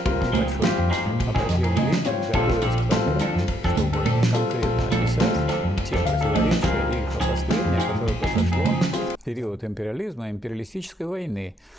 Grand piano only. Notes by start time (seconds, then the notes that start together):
0.05 G3 C4 F4 A#4
0.63 G3 C4 F4 G4
1.78 D#5
2.05 G3 C4 F4 C#5 G5
2.34 G3 C4 F4 A4
2.91 G3 C4 F4 A4
4.34 G3 C4 F4 A4
4.62 G3 C4 F4 A4
5.20 G3 C4 F4 A4
6.05 F5
6.35 D#5
6.63 G3 C4 F4 A#4
7.50 C4 F4 G4 G#4
8.93 G3 C4 F4 G#4